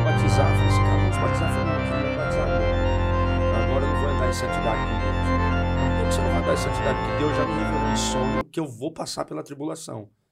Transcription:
<<
  \new Staff \with { instrumentName = "Pipe organ" } { \time 4/4 \key f \major \tempo 4 = 115 g''16 d''16 g''16 d''16 bes''16 c'''16 bes''16 d''16 f''16 c''16 f''16 c''16 e''16 d''16 e''16 d''16 | f''16 c''16 f''16 c''16 a''16 bes''16 a''16 c''16 f''16 c''16 f''16 c''16 a''16 bes''16 a''16 c''16 | c''16 f''16 a''16 bes''16 a''16 c''16 a''16 c''16 a'16 f''16 a''16 bes''16 a''16 c''16 a''16 c''16 | c''16 f''16 a''16 bes''16 a''16 c''16 a''16 c''16 a'16 f''16 a''16 bes''16 a''16 c''16 a''16 c''16 | }
  \new Staff \with { instrumentName = "Pipe organ" } { \clef bass \time 4/4 \key f \major << { g,8 d'16 r4 r16 c4 c8 d'16 r16 | f,8 c'16 r4 r16 c16 r16 c'16 r4 r16 | \tuplet 3/2 { f,4 c8 r4 c'8 c8 r8 c8 r4 c'8 } | \tuplet 3/2 { a,4 a8 r4 c'8 a,4 a8 r4 c'8 } | } \\ { g,,2 c,4 c,4 | f,,1 | f,,1 | a,,2 a,,2 | } >> }
>>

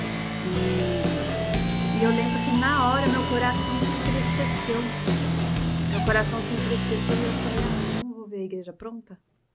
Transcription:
<<
  \new Staff \with { instrumentName = "Lead electric guitar" } { \time 4/4 \key b \minor \tempo 4 = 60 r8 b'16 d''8 e''16 g''8 a''8 b''8 b''4~ | b''2 r2 | }
  \new Staff \with { instrumentName = "Distorted electric guitar" } { \clef bass \time 4/4 \key b \minor <a, e a>8 <e, b, e>4 <ais, eis ais>4 <e, b, e>4 <c g c'>8 | <e, b, e>8 <g, d g>8 <e, b, e>4 <g, d g>8 <b, fis b>4 <a, e a>8 | }
  \new Staff \with { instrumentName = "Distorted electric guitar" } { \clef bass \time 4/4 \key b \minor <a, e a>8 <e, b, e>4 <ais, eis ais>4 <e, b, e>4 <c g c'>8 | <e, b, e>8 <g, d g>8 <e, b, e>4 <g, d g>8 <b, fis b>4 <a, e a>8 | }
  \new Staff \with { instrumentName = "Picked electric bass" } { \clef bass \time 4/4 \key b \minor a,,8 e,,4 ais,,4 e,,4 c,8 | e,,8 g,,8 e,,4 g,,8 b,,4 a,,8 | }
  \new DrumStaff \with { instrumentName = "Drums" } \drummode { \time 4/4 r8 hho8 <hho sn>8 <hho bd>8 hho8 hho8 <hho sn>8 tommh16 sn16 | <cymc bd>8 hho8 <hho sn>8 <hho bd>8 <hho bd>8 hho8 <hho sn>8 <hho bd>16 sn16 | }
>>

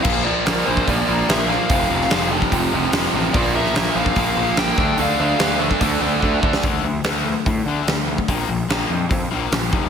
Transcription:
<<
  \new Staff \with { instrumentName = "Lead electric guitar" } { \time 4/4 \key bes \lydian \tempo 4 = 146 f''8 d''4 c''8 d''4 e''8 f''8~ | f''4. r2 r8 | d''8 e''4 f''4. g''4 | f''4. r2 r8 |
r1 | r1 | }
  \new Staff \with { instrumentName = "Overdriven electric guitar" } { \clef bass \time 4/4 \key bes \lydian <bes, f bes>8 <bes, f bes>8 <bes, f bes>8 <bes, f bes>8 <bes, f bes>8 <bes, f bes>8 <bes, f bes>8 <bes, f bes>8 | <f, c f>8 <f, c f>8 <f, c f>8 <f, c f>8 <f, c f>8 <f, c f>8 <f, c f>8 <f, c f>8 | <bes, f bes>8 <bes, f bes>8 <bes, f bes>8 <bes, f bes>8 <bes, f bes>8 <bes, f bes>8 <bes, f bes>8 <d a d'>8 | <d a d'>8 <d a d'>8 <d a d'>8 <d a d'>8 <d a d'>8 <d a d'>8 <d a d'>8 <d a d'>8 |
<d a d'>8 <d a>8 <d a d'>8 <d a>8 <d a>8 <d a d'>8 <d a>8 <d a>8 | <bes, f bes>8 <bes, f>8 <bes, f bes>8 <bes, f>8 <bes, f>8 <bes, f bes>8 <bes, f>8 <f, c f>8 | }
  \new Staff \with { instrumentName = "Overdriven electric guitar" } { \clef bass \time 4/4 \key bes \lydian <bes, f bes>8 <bes, f bes>8 <bes, f bes>8 <bes, f bes>8 <bes, f bes>8 <bes, f bes>8 <bes, f bes>8 <bes, f bes>8 | <f, c f>8 <f, c f>8 <f, c f>8 <f, c f>8 <f, c f>8 <f, c f>8 <f, c f>8 <f, c f>8 | <bes, f bes>8 <bes, f bes>8 <bes, f bes>8 <bes, f bes>8 <bes, f bes>8 <bes, f bes>8 <bes, f bes>8 <d a d'>8 | <d a d'>8 <d a d'>8 <d a d'>8 <d a d'>8 <d a d'>8 <d a d'>8 <d a d'>8 <d a d'>8 |
r1 | r1 | }
  \new Staff \with { instrumentName = "Picked electric bass" } { \clef bass \time 4/4 \key bes \lydian bes,,4 bes,,8 bes,,8 bes,,8 bes,,8 bes,,4 | f,,8 f,,8 f,,4 f,,8 f,,8 f,,8 a,,8 | bes,,4 bes,,8 bes,,8 bes,,8 bes,,8 bes,,8 d,8 | d,8 d,8 d,4 d,8 d,8 d,8 d,8 |
d,8 d,8 d,4 a,8 d8 d,4 | bes,,8 bes,,8 bes,,8 f,8 f,8 bes,,8 bes,,8 f,,8 | }
  \new DrumStaff \with { instrumentName = "Drums" } \drummode { \time 4/4 <cymc bd>4 <hho sn>8. bd16 <hho bd>4 <hho sn>8 sn8 | <hho bd>8. sn16 <hho sn>8. bd16 <hho bd>4 <hho sn>4 | <hho bd>8. sn16 <hho sn>8. bd16 <hho bd>4 <hho sn>8 <bd sn>8 | hho4 <hho sn>8. bd16 <hho bd>4 bd8 bd16 sn16 |
<hho bd>4 <hho sn>4 <hho bd>4 <hho sn>8. bd16 | <hho bd>4 <hho sn>4 <hho bd>4 <hho sn>8 bd8 | }
>>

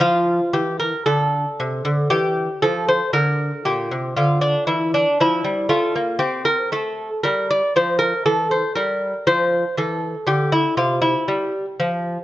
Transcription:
<<
  \new Staff \with { instrumentName = "Lute" } { \time 3/4 \key f \major \tempo 4 = 59 f'8 g'16 bes'16 a'4 g'8 a'16 c''16 | bes'8 g'8 f'16 d'16 e'16 d'16 e'8 f'8 | g'16 bes'16 a'8 bes'16 d''16 c''16 bes'16 a'16 c''16 bes'8 | c''8 a'8 g'16 e'16 f'16 e'8 r8. | }
  \new Staff \with { instrumentName = "Lute" } { \clef bass \time 3/4 \key f \major f8 e8 d8 c16 d16 e8 f8 | d8 bes,16 c16 d8 e8 f16 g16 a16 bes16 | c'8 a8 g8 f8 e8 g8 | f8 e8 d8 c8 g8 f8 | }
>>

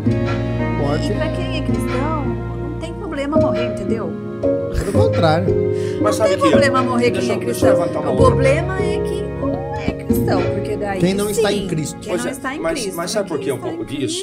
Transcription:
<<
  \new Staff \with { instrumentName = "String section" } { \time 3/4 \key bes \minor \tempo 4 = 108 << { ees''2. | bes'2. | des''2. | c''2. |
ees''2.~ | ees''2. | aes'2.~ | aes'2. | } \\ { <ges bes>2. | <aes f'>2. | <aes f'>2. | <ges ees'>2.~ |
<ges ees'>2. | <f des'>2. | <f des'>2.~ | <f des'>2. | } >> }
  \new Staff \with { instrumentName = "Felt piano" } { \time 3/4 \key bes \minor r2. | r2. | ees''2 des''4 | c''4 aes'4. r8 |
des''2 c''4 | bes'4 aes'4. r8 | <bes,, bes, f des' aes' bes' des''>2.~ | <bes,, bes, f des' aes' bes' des''>2. | }
  \new Staff \with { instrumentName = "Felt piano" } { \clef bass \time 3/4 \key bes \minor bes,4 bes2 | bes,4 f2 | bes,4 aes4 <des' bes'>4 | aes,4 ges4 <ees' c''>4 |
bes,4 ges4 <des' ees'>4 | des,4 f4 <des' des''>4 | r2. | r2. | }
  \new Staff \with { instrumentName = "Cello" } { \time 3/4 \key bes \minor des'4 ees'8 des'8 c'4 | c'4 bes4 r4 | r2. | r2. |
r2. | r2. | r2. | r2. | }
  \new Staff \with { instrumentName = "Double bass" } { \clef bass \time 3/4 \key bes \minor bes,,2.~ | bes,,2. | r2. | r2. |
r2. | r2. | r2. | r2. | }
>>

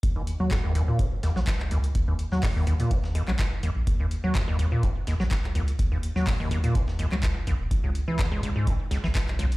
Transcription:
<<
  \new Staff \with { instrumentName = "Acid bass" } { \clef bass \time 4/4 \key ees \minor \tempo 4 = 125 r16 ees,16 r16 ges16 ees,16 ees,16 ees,16 bes,16 ees,16 r16 ees,16 ges16 r8 ees,16 r16 | r16 ees,16 r16 ges16 ees,16 ees,16 ees,16 bes,16 ees,16 r16 ees,16 ges16 r8 ees,16 r16 | r16 ees,16 r16 ges16 ees,16 ees,16 ees,16 bes,16 ees,16 r16 ees,16 ges16 r8 ees,16 r16 | r16 ees,16 r16 ges16 ees,16 ees,16 ees,16 bes,16 ees,16 r16 ees,16 ges16 r8 ees,16 r16 |
r16 des,16 r16 fes16 des,16 des,16 des,16 aes,16 des,16 r16 des,16 fes16 r8 des,16 r16 | }
  \new Staff \with { instrumentName = "Sub bass" } { \clef bass \time 4/4 \key ees \minor ees,8 r16 ees,4 r16 ees,,16 r16 ees,16 bes,,16 r16 des,8 r16 | ees,8 r16 ees,4 r8 ees,16 r16 bes,,16 r8. bes,,16 | ees,8 r16 ees,4 r16 ees,,16 r16 ees,16 bes,,16 r16 des,8 r16 | ees,8 r16 ees,4 r8 ees,16 des,8. r16 bes,,16 ees,,16 |
des,8 r16 des,4 r16 aes,,16 r16 des,16 aes,,16 r16 ces,8 r16 | }
  \new DrumStaff \with { instrumentName = "Drums" } \drummode { \time 4/4 <hh bd>8 hh8 <hc hh bd sn>8 hh8 <hh bd>8 <hh sn>16 sn16 <hc hh bd sn>16 hc16 hh16 hh16 | <hh bd>8 hh16 sn16 <hc hho bd sn>8 hh16 hh16 <hh bd>16 sn16 hh16 hc16 <hc hh bd sn>8 hh8 | <hh bd>8 hh8 <hc hh bd sn>8 hh8 <hh bd>8 <hh sn>16 sn16 <hc hh bd sn>16 hc16 hh16 hh16 | <hh bd>8 hh16 sn16 <hc hho bd sn>8 hh16 hh16 <hh bd>16 sn16 hh16 hc16 <hc hh bd sn>8 hh8 |
<hh bd>8 hh8 <hc hh bd sn>8 hh8 <hh bd>8 <hh sn>16 sn16 <hc hh bd sn>16 hc16 hh16 hh16 | }
>>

